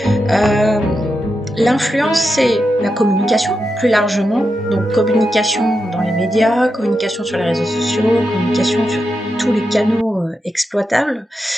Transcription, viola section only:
X:1
M:3/4
L:1/8
Q:1/4=149
K:G#m
V:1 name="Viola section" clef=bass
B,2 G,2 =G,2 | z2 G,2 G,2 | z2 G,2 G,2 | z2 G,2 G,2 |
z2 G,2 G,2 | z2 A,2 A,2 | B,6- | B,6 |]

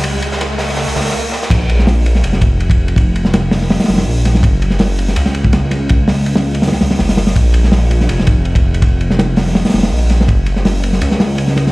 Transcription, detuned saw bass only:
X:1
M:4/4
L:1/8
Q:"Swing 16ths" 1/4=164
K:Bbm
V:1 name="Detuned saw bass" clef=bass
D,,4 z D,, z2 | B,,,4 F,,,4- | F,,,4 z F,,, B,,,2 | G,,,4 D,,4- |
D,,4 z D,, G,,,2 | B,,,4 F,,,4- | F,,,4 z F,,, B,,,2 | G,,,4 D,,4 |]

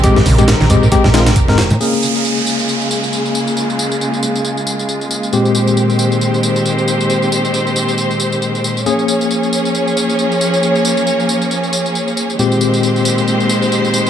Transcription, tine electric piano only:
X:1
M:4/4
L:1/16
Q:"Swing 16ths" 1/4=136
K:Bbdor
V:1 name="Tine electric piano"
[A,CG] z2 [A,CG] z2 [A,CG] z [A,CG] z [A,CF] z2 [A,CB] z2 | [B,DA]16- | [B,DA]16 | [B,,A,CG]16- |
[B,,A,CG]16 | [B,DA]16- | [B,DA]16 | [B,,A,CG]16 |]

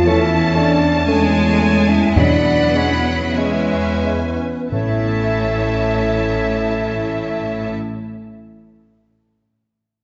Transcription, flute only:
X:1
M:4/4
L:1/16
Q:1/4=45
K:A
V:1 name="Flute"
e2 d2 c3 e d2 c2 B4 | c16 |]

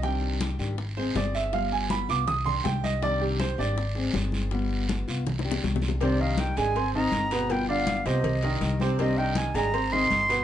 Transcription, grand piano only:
X:1
M:4/4
L:1/8
Q:1/4=161
K:Cm
V:1 name="Grand piano"
g3 z2 c d =e | f a =b d' e' c' g e | d G c d4- d | z8 |
[C,Cc] [E,e]2 [A,Aa] [Ccc'] [E,Ee]2 [=B,,=B]- | [=B,,=B] [D,Dd]2 [C,Cc]2 [E,e]2 [C,Cc] | [C,Cc] [E,e]2 [A,Aa] [Ccc'] [E,Ee]2 [=B,,=B] |]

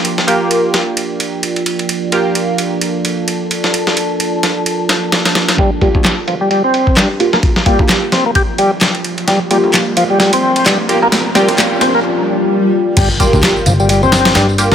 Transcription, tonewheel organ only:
X:1
M:4/4
L:1/16
Q:"Swing 16ths" 1/4=130
K:Gm
V:1 name="Tonewheel organ" clef=bass
z16 | z16 | z16 | G, z G, z3 F, G, G, C3 G, z2 B, |
z2 G, z3 C B, G z G, z4 z | G, z G, z3 F, G, G, C3 G, z2 B, | z2 G, z3 C B, z8 | G, z G, z3 F, G, G, C3 G, z3 |]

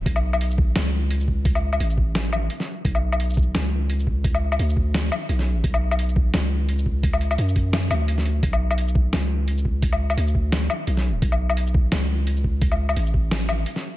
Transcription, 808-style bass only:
X:1
M:4/4
L:1/8
Q:"Swing 16ths" 1/4=172
K:Bm
V:1 name="808-style bass" clef=bass
B,,,4 C,,4- | C,,2 A,,,4 z2 | B,,,4 C,,4- | C,,2 D,,3 z B,,,2 |
B,,,4 C,,4- | C,,2 F,,3 D,,3 | B,,,4 C,,4- | C,,2 D,,3 z B,,,2 |
B,,,4 C,,4- | C,,2 A,,,4 z2 |]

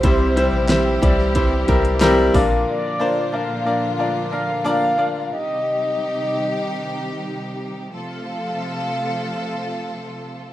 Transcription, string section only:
X:1
M:4/4
L:1/8
Q:1/4=91
K:F
V:1 name="String section" clef=bass
[C,E,G,EG]6- [C,E,G,EG] [B,,D,F,DF]- | [B,,D,F,DF]8 | [C,_E,G,_EG]8 | [C,F,A,FA]8 |]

